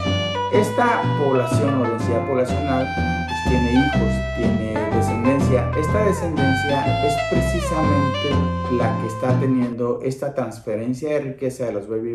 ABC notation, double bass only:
X:1
M:4/4
L:1/8
Q:"Swing" 1/4=124
K:Gmix
V:1 name="Double bass" clef=bass
G,,2 A,,2 B,, B,, A,,2 | G,,2 F,,2 E,,2 D,,2 | C,,2 F,,,2 G,,,2 E,,,2 | F,,, F,,, G,,,2 A,,,2 C,,2 |
G,,2 F,,2 A,,2 B,,2 |]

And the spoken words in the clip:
esta población o densidad poblacional pues tiene hijos, tiene descendencia. Esta descendencia es precisamente la que está teniendo esta transferencia de riqueza de los baby